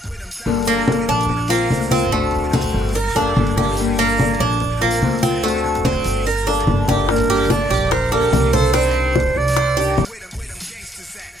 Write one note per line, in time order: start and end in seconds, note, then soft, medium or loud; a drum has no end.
0.46 1.04 G1 medium
0.46 0.87 D3 medium
0.46 0.85 G3 medium
0.46 0.87 A#3 medium
0.46 0.87 D4 medium
0.46 0.88 A4 medium
0.46 high conga soft
0.67 1.08 A#3 medium
0.67 high conga soft
0.87 1.28 G3 soft
0.87 1.28 A#3 soft
0.87 1.29 D4 soft
0.87 1.29 A4 medium
0.87 high conga medium
1.08 1.67 A#1 medium
1.08 1.49 D4 medium
1.08 high conga soft
1.29 muted steel-string acoustic guitar stroke medium
1.29 high conga soft
1.49 1.90 A#3 medium
1.49 1.69 A#3 medium
1.49 1.70 C4 medium
1.49 1.70 F4 medium
1.49 high conga soft
1.70 2.68 D2 medium
1.70 1.90 D3 soft
1.70 1.91 A#3 soft
1.70 1.91 C4 soft
1.70 1.90 F4 soft
1.70 high conga medium
1.91 2.12 A#3 medium
1.91 2.12 C4 medium
1.91 2.11 F4 medium
1.91 high conga medium
2.11 2.52 D3 medium
2.11 2.53 A3 medium
2.11 2.53 C4 medium
2.11 2.54 F#4 medium
2.11 high conga soft
2.33 high conga soft
2.53 2.94 D3 soft
2.53 2.95 A3 soft
2.53 2.94 C4 medium
2.53 2.95 C4 soft
2.53 2.95 F#4 medium
2.53 high conga medium
2.74 3.13 G1 medium
2.74 high conga soft
2.95 3.15 A#4 medium
2.95 muted steel-string acoustic guitar stroke medium
2.95 high conga soft
3.15 3.35 F#1 medium
3.15 3.35 G3 medium
3.15 3.36 A#3 medium
3.15 3.56 D4 medium
3.15 3.36 D4 medium
3.15 3.35 A4 medium
3.15 high conga soft
3.36 4.34 G1 medium
3.36 3.56 G3 soft
3.36 3.57 A#3 soft
3.36 3.56 D4 soft
3.36 3.55 A4 soft
3.36 high conga medium
3.57 3.77 G3 medium
3.57 3.78 A#3 medium
3.57 3.77 D4 medium
3.57 3.98 G4 medium
3.57 3.77 A4 medium
3.57 high conga medium
3.78 4.19 D3 medium
3.78 4.18 G3 medium
3.78 4.18 A#3 medium
3.78 4.19 D4 medium
3.78 4.20 A4 medium
3.78 high conga soft
3.99 4.39 A#3 medium
3.99 high conga soft
4.19 4.60 G3 soft
4.19 4.60 A#3 soft
4.19 4.60 D4 medium
4.19 4.61 A4 soft
4.19 high conga medium
4.40 4.98 A#1 medium
4.40 4.80 D4 medium
4.40 high conga soft
4.60 muted steel-string acoustic guitar stroke medium
4.60 high conga soft
4.81 5.22 A#3 medium
4.81 5.02 A#3 medium
4.81 5.02 C4 medium
4.81 5.01 F4 medium
4.81 high conga soft
5.02 5.99 D2 medium
5.02 5.22 D3 soft
5.02 5.22 A#3 soft
5.02 5.22 C4 soft
5.02 5.21 F4 soft
5.02 high conga medium
5.22 5.43 A#3 medium
5.22 5.43 C4 medium
5.22 5.43 C4 soft
5.22 5.43 F4 medium
5.22 high conga medium
5.43 5.83 D3 medium
5.43 5.84 A3 medium
5.43 5.85 C4 medium
5.43 5.85 F#4 medium
5.43 high conga soft
5.64 high conga soft
5.84 6.25 D3 soft
5.84 6.26 A3 soft
5.84 6.25 C4 medium
5.84 6.26 C4 soft
5.84 6.26 F#4 soft
5.84 high conga medium
6.05 6.64 G1 medium
6.05 high conga soft
6.26 6.47 A#4 medium
6.26 muted steel-string acoustic guitar stroke medium
6.26 high conga soft
6.47 6.66 G3 medium
6.47 6.67 A#3 medium
6.47 6.87 D4 medium
6.47 6.67 D4 medium
6.47 6.67 A4 medium
6.47 high conga soft
6.67 7.65 G1 medium
6.67 6.87 G3 soft
6.67 6.88 A#3 soft
6.67 6.87 D4 soft
6.67 6.87 A4 soft
6.67 high conga medium
6.88 7.08 G3 soft
6.88 7.09 A#3 medium
6.88 7.08 D4 medium
6.88 7.09 G4 medium
6.88 7.08 A4 medium
6.88 high conga medium
7.09 7.49 D3 medium
7.09 7.48 G3 medium
7.09 7.49 A#3 medium
7.09 7.50 D4 medium
7.09 7.53 A#4 medium
7.09 high bongo medium
7.09 high conga soft
7.30 7.50 G4 medium
7.30 high conga soft
7.50 7.90 G3 soft
7.50 7.90 A#3 soft
7.50 7.70 D4 medium
7.50 7.91 A4 medium
7.50 7.94 D5 medium
7.50 high bongo medium
7.50 high conga medium
7.70 8.29 A#1 medium
7.70 7.91 G4 medium
7.70 high bongo soft
7.70 high conga soft
7.91 8.11 A#4 medium
7.91 8.12 C5 medium
7.91 muted steel-string acoustic guitar stroke medium
7.91 high bongo medium
7.91 high conga soft
8.11 8.31 G3 medium
8.11 8.32 A#3 medium
8.11 8.32 D4 medium
8.11 8.52 G4 medium
8.11 8.32 A4 medium
8.11 8.56 A#4 medium
8.11 high bongo soft
8.11 high conga soft
8.32 9.30 C2 medium
8.32 8.52 G3 soft
8.32 8.53 A#3 soft
8.32 8.53 D4 soft
8.32 8.52 A4 medium
8.32 high bongo soft
8.32 low bongo medium
8.32 high conga medium
8.53 8.73 G3 medium
8.53 8.74 A#3 medium
8.53 8.74 D4 medium
8.53 8.73 A4 medium
8.53 8.77 A4 medium
8.53 8.73 C5 medium
8.53 high bongo soft
8.53 high conga medium
8.73 9.14 C3 medium
8.73 9.14 D#3 medium
8.73 9.15 G3 medium
8.73 9.14 C4 medium
8.73 9.15 D4 medium
8.73 9.15 G4 medium
8.73 9.39 C5 medium
8.73 high bongo medium
8.73 high conga soft
8.95 high conga soft
9.15 9.56 D#3 soft
9.15 9.56 G3 soft
9.15 9.56 D4 medium
9.15 9.57 G4 soft
9.15 high bongo medium
9.15 high conga medium
9.36 9.94 C2 medium
9.36 9.99 D5 medium
9.36 high bongo soft
9.36 high conga soft
9.56 9.77 C5 medium
9.56 muted steel-string acoustic guitar stroke medium
9.56 high bongo medium
9.56 high conga soft
9.77 9.97 D#3 soft
9.77 9.98 G3 medium
9.77 9.98 D4 medium
9.77 10.05 G4 medium
9.77 9.97 G4 medium
9.77 high bongo soft
9.77 high conga soft
9.98 10.05 G1 medium
9.98 10.05 D#3 soft
9.98 10.05 G3 soft
9.98 10.05 D4 soft
9.98 10.05 G4 soft
9.98 high bongo soft
9.98 low bongo medium
9.98 high conga medium